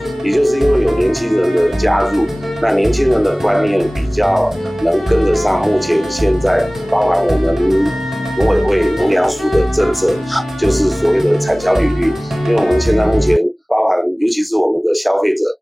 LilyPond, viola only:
\new Staff \with { instrumentName = "Viola" } { \time 4/4 \key c \dorian \tempo 4 = 108 a'8. g'8. f'16 ees'4.~ ees'16 bes'8 | a'16 bes'8 a'8 g'8 fis'4~ fis'16 r8 bes'8 | a'8. g'8. f'16 d'4.~ d'16 bes'8 | a'8. g'8. a'16 bes'4.~ bes'16 bes'8 |
a'8. g'8. f'16 d'4.~ d'16 bes'8 | a'8. fis'8. g'8 fis'8 ees'8. g'16 a'8 | }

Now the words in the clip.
也就是因为有年轻人的加入，那年轻人的观念比较能跟得上目前现在包含我们。农委会农粮署的政策就是所谓的产销履历，因为我们现在目前包含，尤其是我们的消费者